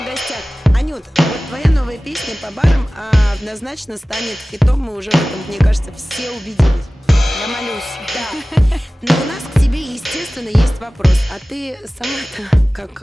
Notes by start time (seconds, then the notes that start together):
0.16 open hi-hat
0.66 kick
1.16 snare, open hi-hat
1.65 kick
2.15 open hi-hat
2.64 kick, snare
3.13 kick, open hi-hat
4.13 open hi-hat
4.62 kick
5.11 snare, open hi-hat
5.61 kick
6.11 open hi-hat
6.60 kick, snare
7.09 kick, crash
8.08 open hi-hat
8.57 kick
9.07 snare, open hi-hat
9.56 kick
10.05 open hi-hat
10.55 kick, snare
11.05 kick, open hi-hat
12.04 open hi-hat
12.53 kick